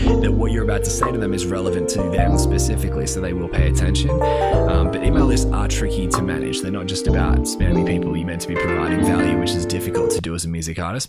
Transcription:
0.02 fm electric piano A#3 C4 F4
0.07 fingered electric bass G1, fm electric piano A4 A#4
1.02 fingered electric bass A1
1.66 fm electric piano A4 C5
1.98 fm electric piano A#4 D5, muted fingered electric bass stroke
2.18 fingered electric bass A#1, fm electric piano D5 F5
2.27 fingered electric bass C2, fm electric piano D4 D#4 F4
2.32 fm electric piano G4 A#4
3.58 fingered electric bass C2
4.09 fm electric piano A4 C5
4.21 fm electric piano A#4 D5 A5
4.41 fm electric piano G4 A#4 G5
4.51 fingered electric bass A1, fm electric piano C#4 E4 G#4 B4 D#5 E5
4.73 fingered electric bass C#2
4.85 fm electric piano E5
5.05 fingered electric bass G1
5.13 fingered electric bass G#1, fm electric piano C4 D4 D#4
5.19 fm electric piano G4 A#4
6.13 fingered electric bass A#1
7.06 fingered electric bass C2, fm electric piano A#3 D4 E4 G4 A4
7.29 fingered electric bass C2
7.60 fingered electric bass E1
7.69 fm electric piano F3 C4 D4
7.73 fm electric piano D#4 G4 A4
8.56 hollow-body jazz guitar A4 C5
8.68 hollow-body jazz guitar F4 A4
8.88 hollow-body jazz guitar D#4 G4
8.96 fm electric piano G2 A#3 C4
9.01 fm electric piano D4 F4 A4
9.19 hollow-body jazz guitar D4 F4
9.95 fm electric piano A#4

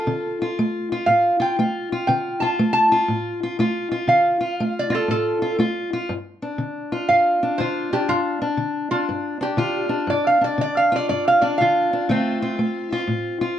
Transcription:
Already playing: steel-string acoustic guitar F4, resonator guitar played with a steel bar A4
0.07 steel-string acoustic guitar D3
0.42 steel-string acoustic guitar F4
0.59 steel-string acoustic guitar A3
0.92 steel-string acoustic guitar F4
1.06 steel-string acoustic guitar A2, resonator guitar played with a steel bar F5
1.40 steel-string acoustic guitar F4, resonator guitar played with a steel bar G5
1.59 steel-string acoustic guitar A3 F4
1.92 steel-string acoustic guitar F4
2.07 steel-string acoustic guitar D3, resonator guitar played with a steel bar G5
2.40 steel-string acoustic guitar F4, resonator guitar played with a steel bar A5
2.59 steel-string acoustic guitar A3
2.73 resonator guitar played with a steel bar A5
2.92 steel-string acoustic guitar F4
3.08 steel-string acoustic guitar A2
3.43 steel-string acoustic guitar F4
3.59 steel-string acoustic guitar A3 F4
3.92 steel-string acoustic guitar F4
4.07 steel-string acoustic guitar D3, resonator guitar played with a steel bar F5
4.41 steel-string acoustic guitar F4
4.60 steel-string acoustic guitar A3
4.79 resonator guitar played with a steel bar D5
4.90 steel-string acoustic guitar F4
4.95 resonator guitar played with a steel bar A4
5.08 steel-string acoustic guitar A2, resonator guitar played with a steel bar A4
5.42 steel-string acoustic guitar F4
5.59 steel-string acoustic guitar A3 F4
5.93 steel-string acoustic guitar F4
6.09 steel-string acoustic guitar G2
6.42 steel-string acoustic guitar D4
6.58 steel-string acoustic guitar D3
6.92 steel-string acoustic guitar F4
7.09 steel-string acoustic guitar G2, resonator guitar played with a steel bar F5
7.43 steel-string acoustic guitar D4
7.58 steel-string acoustic guitar D3 F4, resonator guitar played with a steel bar C5
7.93 steel-string acoustic guitar D4, resonator guitar played with a steel bar G4
8.09 steel-string acoustic guitar G2, resonator guitar played with a steel bar F4
8.42 steel-string acoustic guitar D4
8.57 steel-string acoustic guitar D3
8.91 steel-string acoustic guitar D4, resonator guitar played with a steel bar F4
9.09 steel-string acoustic guitar G2
9.41 steel-string acoustic guitar D4, resonator guitar played with a steel bar G4
9.57 steel-string acoustic guitar D3 F4
9.89 steel-string acoustic guitar D4
10.07 steel-string acoustic guitar G2, resonator guitar played with a steel bar D5
10.27 resonator guitar played with a steel bar F5
10.41 steel-string acoustic guitar D4, resonator guitar played with a steel bar D5
10.58 steel-string acoustic guitar D3, resonator guitar played with a steel bar D5
10.77 resonator guitar played with a steel bar F5
10.92 steel-string acoustic guitar F4, resonator guitar played with a steel bar D5
11.09 steel-string acoustic guitar G2, resonator guitar played with a steel bar D5
11.28 resonator guitar played with a steel bar F5
11.41 steel-string acoustic guitar D4, resonator guitar played with a steel bar D5
11.58 steel-string acoustic guitar D3 F4, resonator guitar played with a steel bar F5
11.93 steel-string acoustic guitar D4
12.09 steel-string acoustic guitar D3 A3 C4 F4
12.42 steel-string acoustic guitar F4
12.59 steel-string acoustic guitar A3
12.92 steel-string acoustic guitar F4
13.08 steel-string acoustic guitar A2
13.41 steel-string acoustic guitar F4

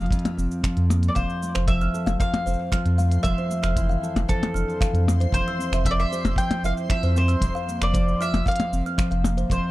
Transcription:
Already playing: nylon-string guitar F3 A#3 F4, mandolin F5
0.00 shaker
0.06 closed hi-hat
0.11 nylon-string guitar F2, kick, closed hi-hat, shaker
0.19 closed hi-hat
0.25 closed hi-hat, percussion blips, shaker
0.37 sub bass F1, nylon-string guitar C4, shaker
0.51 shaker
0.64 nylon-string guitar F3, finger snap, kick, closed hi-hat, shaker
0.77 sub bass F2, closed hi-hat, shaker
0.90 nylon-string guitar A#3, percussion blips, shaker
1.03 closed hi-hat, shaker
1.08 mandolin D5
1.15 sub bass F1, nylon-string guitar F2, mandolin C5, synth texture C5 C6, kalimba F5, kick, closed hi-hat, shaker
1.30 shaker
1.42 nylon-string guitar A3, shaker
1.55 sub bass F1, kalimba C5, finger snap, closed hi-hat, shaker
1.68 nylon-string guitar F3, mandolin E5, kick, closed hi-hat, shaker
1.81 kalimba F6, shaker
1.94 nylon-string guitar A4, shaker
2.06 sub bass F1, kalimba F5, closed hi-hat, percussion blips, shaker
2.20 nylon-string guitar F2, mandolin F5, kick, closed hi-hat, shaker
2.34 closed hi-hat, percussion blips, shaker
2.46 sub bass F1, nylon-string guitar C4, kalimba C5, shaker
2.54 shaker
2.72 nylon-string guitar F3, kalimba F6, finger snap, kick, closed hi-hat, shaker
2.85 sub bass F2, closed hi-hat, shaker
2.98 nylon-string guitar A3, kalimba F5, shaker
3.12 closed hi-hat, shaker
3.23 sub bass F1, nylon-string guitar F2, mandolin E5, kick, closed hi-hat, shaker
3.38 kalimba C5, shaker
3.50 nylon-string guitar A3, shaker
3.63 sub bass F1, kalimba F6, finger snap, closed hi-hat, shaker
3.76 nylon-string guitar E3, kick, closed hi-hat, shaker
3.89 kalimba F5, shaker
4.03 nylon-string guitar A4, shaker
4.15 sub bass F1, closed hi-hat, percussion blips, shaker
4.28 nylon-string guitar F2, mandolin A4, kalimba C5, kick, closed hi-hat, shaker
4.43 closed hi-hat, percussion blips, shaker
4.54 sub bass F1, nylon-string guitar D4, kalimba F6, shaker
4.69 shaker
4.81 nylon-string guitar E3, kalimba F5, finger snap, kick, closed hi-hat, shaker
4.93 sub bass F2, closed hi-hat, shaker
5.07 nylon-string guitar A3, percussion blips, shaker
5.20 kalimba C5, closed hi-hat, shaker
5.32 sub bass F1, nylon-string guitar F2, mandolin C5, kick, closed hi-hat, shaker
5.48 kalimba E6, shaker
5.59 nylon-string guitar C4, shaker
5.71 sub bass F1, kalimba E5, finger snap, closed hi-hat, shaker
5.85 nylon-string guitar F3, mandolin E5, kick, closed hi-hat, shaker
5.91 mandolin D5
6.00 mandolin E5, shaker
6.12 nylon-string guitar G4, kalimba C5, shaker
6.24 sub bass F1, closed hi-hat, percussion blips, shaker
6.36 nylon-string guitar F2, mandolin G5, kalimba E6, kick, closed hi-hat, shaker
6.51 closed hi-hat, percussion blips, shaker
6.63 sub bass F1, nylon-string guitar E4, kalimba E5, mandolin F5, shaker
6.77 shaker
6.90 nylon-string guitar F3, mandolin E5, finger snap, kick, closed hi-hat, shaker
7.03 sub bass F2, kalimba C5, closed hi-hat, shaker
7.16 nylon-string guitar C4, mandolin C5, shaker
7.28 kalimba E6, closed hi-hat, shaker
7.41 sub bass F1, nylon-string guitar F2, kick, closed hi-hat, shaker
7.55 kalimba F5, shaker
7.68 nylon-string guitar A#3, shaker
7.81 sub bass F1, mandolin D5, finger snap, shaker
7.94 nylon-string guitar F3, kalimba C5, kick, closed hi-hat, shaker
8.08 shaker
8.20 nylon-string guitar F4, mandolin E5, kalimba F6, shaker
8.33 sub bass F1, closed hi-hat, percussion blips, shaker
8.46 nylon-string guitar F2, kalimba F5, mandolin F5, kick, closed hi-hat, shaker
8.51 closed hi-hat
8.56 closed hi-hat
8.60 closed hi-hat, percussion blips, shaker
8.72 sub bass F1, nylon-string guitar C4, shaker
8.86 kalimba F6, shaker
8.98 nylon-string guitar F3, kalimba F5, finger snap, kick, closed hi-hat, shaker
9.11 sub bass F1, kalimba F5, closed hi-hat, shaker
9.24 nylon-string guitar A#3, percussion blips, shaker
9.37 kalimba C5, closed hi-hat, shaker
9.50 sub bass F1, nylon-string guitar F2, mandolin C5, kick, closed hi-hat, shaker

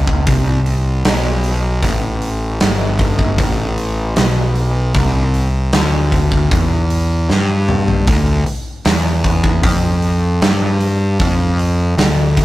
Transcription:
Already playing: picked electric bass C#2
0.07 kick
0.27 picked electric bass C2, kick, open hi-hat
0.66 open hi-hat
1.05 picked electric bass B1, snare, open hi-hat
1.44 open hi-hat
1.83 picked electric bass A1, kick, open hi-hat
2.22 open hi-hat
2.60 picked electric bass G1, snare, open hi-hat
2.99 kick, open hi-hat
3.19 kick
3.38 picked electric bass A1, kick, open hi-hat
3.78 open hi-hat
4.16 picked electric bass B1, snare, open hi-hat
4.55 open hi-hat
4.94 picked electric bass C2, kick, open hi-hat
5.34 open hi-hat
5.73 picked electric bass D2, snare, open hi-hat
6.12 kick, open hi-hat
6.32 kick
6.51 picked electric bass E2, kick, open hi-hat
6.90 open hi-hat
7.29 picked electric bass G2, snare
7.69 mid tom
7.88 floor tom
8.07 picked electric bass D2, kick, open hi-hat
8.46 muted picked electric bass stroke, open hi-hat
8.85 picked electric bass E2, snare, open hi-hat
9.24 kick, open hi-hat
9.44 kick
9.63 picked electric bass F2, kick, open hi-hat
10.02 open hi-hat
10.42 picked electric bass G2, snare, open hi-hat
10.81 open hi-hat
11.20 picked electric bass F2, kick, open hi-hat
11.59 open hi-hat
11.98 picked electric bass D2, snare, open hi-hat
12.37 kick, open hi-hat

